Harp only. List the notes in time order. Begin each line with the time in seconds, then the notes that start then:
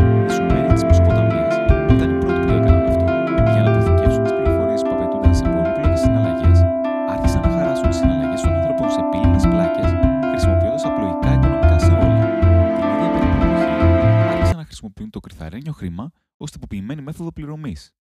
Already playing: C4 F4 G4
0.29 F4
0.50 E4
0.70 E4
1.10 F4
1.30 E4
1.50 F4
1.70 G4
1.90 C4
2.29 F4
2.49 E4
2.69 E4
3.07 F4
3.27 E4
3.46 F4
3.66 G4
3.86 E4
4.05 C4
4.25 F4
4.45 E4
4.85 D4
5.24 C4
5.45 E4
5.65 F4
5.83 E4
6.03 C4
6.24 F4
6.43 E4
6.84 D4
7.24 C4
7.43 E4
7.64 F4
7.84 E4
8.03 C4
8.23 F4
8.44 E4
8.83 D4
9.23 C4
9.43 E4
9.64 F4
9.84 E4
10.03 C4
10.23 F4
10.43 E4
10.83 D4
11.23 C4
11.43 E4
11.63 F4
11.82 E4
12.01 C4
12.22 F4
12.42 E4
12.82 D4
13.21 C4
13.41 E4
13.61 F4
13.80 E4
14.00 C4
14.21 F4
14.41 E4